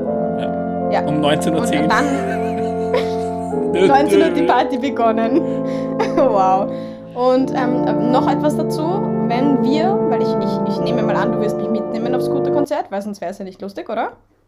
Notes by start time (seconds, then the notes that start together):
0.06 F2 A3 D5 F5
0.80 C5
1.17 A3
1.92 B4
2.12 G4
2.32 A4
3.51 E2 B3 D4 G#4 G#5
4.36 B4
4.80 A1 E3 C4 A4 C5
7.36 D2 F3 D4 F4 A4
8.50 F3 A3 F4 A4
9.10 G4
9.27 A#3
9.64 C#2 E3 A3 A4
10.38 G3
10.76 D2 D3 F3 A4 D5
12.01 G1 D3 F4 A#4 D5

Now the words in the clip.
Ja. Ja. Um 19.10 Uhr. Und dann 19 Uhr die Party begonnen. wow. Und ähm, noch etwas dazu, wenn wir, weil ich, ich, ich nehme mal an, du wirst mich mitnehmen aufs Scooter-Konzert, weil sonst wäre es ja nicht lustig, oder?